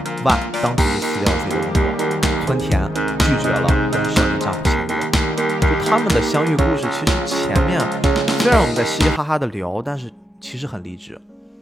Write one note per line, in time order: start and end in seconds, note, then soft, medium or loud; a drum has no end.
0.00 0.74 D3 medium
0.00 0.74 F3 medium
0.00 0.74 A#3 medium
0.00 0.74 F4 medium
0.05 0.22 A#2 medium
0.05 0.22 A#3 medium
0.05 closed hi-hat medium
0.18 closed hi-hat medium
0.30 0.47 A#2 loud
0.30 0.46 F5 medium
0.30 kick loud
0.30 snare loud
0.30 closed hi-hat medium
0.41 closed hi-hat soft
0.54 0.71 A#2 loud
0.54 0.70 D5 medium
0.54 open hi-hat medium
0.66 closed hi-hat medium
0.78 0.95 D#2 loud
0.78 4.61 D#3 medium
0.78 2.46 G3 medium
0.78 2.46 A#3 medium
0.78 0.92 A#3 loud
0.78 0.92 D#4 loud
0.78 2.46 G4 medium
0.78 0.92 G4 loud
0.78 0.92 A#4 loud
0.78 kick loud
0.78 closed hi-hat medium
0.78 crash loud
1.02 1.19 D#2 loud
1.02 1.16 A#3 medium
1.02 1.16 D#4 medium
1.02 1.16 G4 medium
1.02 1.16 A#4 loud
1.02 closed hi-hat medium
1.15 closed hi-hat medium
1.26 1.43 D#2 loud
1.26 1.40 A#3 medium
1.26 1.40 D#4 medium
1.26 1.40 G4 medium
1.26 1.40 A#4 loud
1.26 kick loud
1.26 snare loud
1.26 closed hi-hat medium
1.50 1.68 D#2 loud
1.50 1.64 A#3 medium
1.50 1.64 D#4 medium
1.50 1.64 G4 medium
1.50 1.64 A#4 loud
1.50 closed hi-hat medium
1.63 closed hi-hat medium
1.75 1.92 D#2 loud
1.75 1.88 A#3 loud
1.75 1.88 D#4 loud
1.75 1.88 G4 loud
1.75 1.88 A#4 loud
1.75 kick loud
1.75 closed hi-hat medium
1.99 2.16 D#2 loud
1.99 2.13 A#3 medium
1.99 2.13 D#4 medium
1.99 2.13 G4 medium
1.99 2.13 A#4 loud
1.99 closed hi-hat medium
2.11 closed hi-hat medium
2.23 2.47 D#2 loud
2.23 2.37 A#3 loud
2.23 2.37 D#4 loud
2.23 2.37 G4 loud
2.23 2.37 A#4 loud
2.23 kick loud
2.23 snare loud
2.23 clap loud
2.23 closed hi-hat medium
2.47 4.63 C3 medium
2.47 4.63 G#3 medium
2.47 2.86 C4 medium
2.47 4.63 D#4 medium
2.47 2.86 D#4 medium
2.47 2.86 G#4 medium
2.47 2.86 C5 loud
2.47 closed hi-hat medium
2.60 closed hi-hat medium
2.72 kick loud
2.72 closed hi-hat medium
2.96 3.13 G#2 loud
2.96 3.09 C4 medium
2.96 3.09 D#4 medium
2.96 3.09 G#4 medium
2.96 3.09 A#4 loud
2.96 closed hi-hat medium
3.08 closed hi-hat medium
3.20 3.37 G#2 loud
3.20 3.34 C4 medium
3.20 3.34 D#4 medium
3.20 3.34 G#4 medium
3.20 3.34 D#5 loud
3.20 kick loud
3.20 snare loud
3.20 closed hi-hat medium
3.44 3.61 G#2 loud
3.44 3.58 C4 medium
3.44 3.58 D#4 medium
3.44 3.58 G#4 medium
3.44 3.58 D#5 loud
3.44 closed hi-hat medium
3.56 closed hi-hat medium
3.68 3.85 G#2 loud
3.68 3.82 C4 loud
3.68 3.82 D#4 loud
3.68 3.82 G#4 loud
3.68 3.82 C5 loud
3.68 kick loud
3.68 closed hi-hat medium
3.93 4.10 G#2 loud
3.93 4.06 C4 medium
3.93 4.06 D#4 medium
3.93 4.06 G#4 medium
3.93 4.06 D#5 medium
3.93 closed hi-hat medium
4.05 closed hi-hat medium
4.17 4.34 G#2 loud
4.17 4.30 C4 loud
4.17 4.30 D#4 loud
4.17 4.30 G#4 loud
4.17 4.30 C5 loud
4.17 kick loud
4.17 snare loud
4.17 clap loud
4.17 closed hi-hat medium
4.41 4.58 C#2 loud
4.41 4.55 C4 medium
4.41 4.55 D#4 medium
4.41 4.55 G#4 medium
4.41 4.55 C5 medium
4.41 closed hi-hat medium
4.53 closed hi-hat medium
4.65 4.82 D#2 loud
4.65 6.57 D#3 medium
4.65 6.57 G3 medium
4.65 4.79 A#3 loud
4.65 6.57 A#3 medium
4.65 4.79 D#4 loud
4.65 4.79 G4 loud
4.65 6.57 G4 medium
4.65 4.79 A#4 loud
4.65 kick loud
4.65 closed hi-hat medium
4.89 5.06 D#2 loud
4.89 5.03 A#3 medium
4.89 5.03 D#4 medium
4.89 5.03 G4 medium
4.89 5.03 A#4 loud
4.89 closed hi-hat medium
5.01 closed hi-hat medium
5.13 5.30 D#2 loud
5.13 5.27 A#3 medium
5.13 5.27 D#4 medium
5.13 5.27 G4 medium
5.13 5.27 A#4 loud
5.13 kick loud
5.13 snare loud
5.13 closed hi-hat medium
5.38 5.55 D#2 loud
5.38 5.51 A#3 medium
5.38 5.51 D#4 medium
5.38 5.51 G4 medium
5.38 5.51 A#4 loud
5.38 closed hi-hat medium
5.50 closed hi-hat medium
5.62 5.79 D#2 loud
5.62 5.76 A#3 loud
5.62 5.76 D#4 loud
5.62 5.76 G4 loud
5.62 5.76 A#4 loud
5.62 kick loud
5.62 closed hi-hat medium
5.86 6.03 D#2 loud
5.86 6.00 A#3 medium
5.86 6.00 D#4 medium
5.86 6.00 G4 medium
5.86 6.00 A#4 medium
5.86 closed hi-hat medium
5.98 closed hi-hat medium
6.10 6.27 D#2 loud
6.10 6.24 A#3 loud
6.10 6.24 D#4 loud
6.10 6.24 G4 loud
6.10 6.24 A#4 loud
6.10 kick loud
6.10 snare loud
6.10 clap loud
6.10 closed hi-hat medium
6.34 6.51 D#2 loud
6.34 6.48 A#3 medium
6.34 6.48 D#4 medium
6.34 6.48 G4 medium
6.34 6.48 A#4 medium
6.34 closed hi-hat medium
6.47 closed hi-hat medium
6.59 6.76 C#2 loud
6.59 8.50 C#3 medium
6.59 8.50 F3 medium
6.59 8.50 G#3 medium
6.59 6.72 C#4 loud
6.59 6.72 F4 loud
6.59 8.50 F4 medium
6.59 6.72 G#4 loud
6.59 6.72 C#5 loud
6.59 kick loud
6.59 closed hi-hat medium
6.83 7.00 C#2 loud
6.83 6.97 C#4 medium
6.83 6.97 F4 medium
6.83 6.97 G#4 medium
6.83 6.97 C#5 loud
6.83 closed hi-hat medium
6.95 closed hi-hat medium
7.07 7.24 C#2 loud
7.07 7.21 C#4 medium
7.07 7.21 F4 medium
7.07 7.21 G#4 medium
7.07 7.21 C#5 loud
7.07 kick loud
7.07 snare loud
7.07 closed hi-hat medium
7.31 7.48 C#2 loud
7.31 7.45 C#4 medium
7.31 7.45 F4 medium
7.31 7.45 G#4 medium
7.31 7.45 C#5 loud
7.31 closed hi-hat medium
7.43 closed hi-hat medium
7.55 7.72 C#2 loud
7.55 7.69 C#4 loud
7.55 7.69 F4 loud
7.55 7.69 G#4 loud
7.55 7.69 C5 loud
7.55 kick loud
7.55 closed hi-hat medium
7.80 7.97 C#2 loud
7.80 7.93 C#4 medium
7.80 7.93 F4 medium
7.80 7.93 G#4 medium
7.80 7.93 D#5 loud
7.80 closed hi-hat medium
7.92 closed hi-hat medium
8.04 8.21 C#2 loud
8.04 8.18 C#4 loud
8.04 8.18 F4 loud
8.04 8.18 G#4 loud
8.04 8.18 C#5 loud
8.04 kick loud
8.04 snare medium
8.04 closed hi-hat medium
8.16 snare medium
8.28 8.45 C#2 medium
8.28 8.42 C#4 medium
8.28 8.42 F4 medium
8.28 8.42 G#4 medium
8.28 8.42 C#5 medium
8.28 snare loud
8.28 open hi-hat medium
8.40 snare loud
8.40 closed hi-hat medium
8.52 8.69 D#2 loud
8.52 9.16 D#3 medium
8.52 9.16 G3 medium
8.52 9.16 A#3 medium
8.52 8.66 D#4 loud
8.52 8.66 G4 loud
8.52 9.16 G4 medium
8.52 8.66 A#4 loud
8.52 8.66 D#5 loud
8.52 kick loud
8.52 crash medium
8.76 8.93 D#2 loud
8.76 8.90 D#4 medium
8.76 8.90 G4 medium
8.76 8.90 A#4 medium
8.76 8.90 D#5 loud
8.76 closed hi-hat medium
8.89 closed hi-hat medium
9.00 9.16 D#2 loud
9.00 9.14 D#4 medium
9.00 9.14 G4 medium
9.00 9.14 A#4 medium
9.00 9.14 D#5 loud
9.00 kick loud
9.00 snare loud
9.00 closed hi-hat medium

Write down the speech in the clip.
万当即就辞掉了自己的工作，村田拒绝了跟少年 Jump 签约。就他们的相遇故事，其实前面虽然我们在嘻嘻哈哈的聊，但是其实很励志。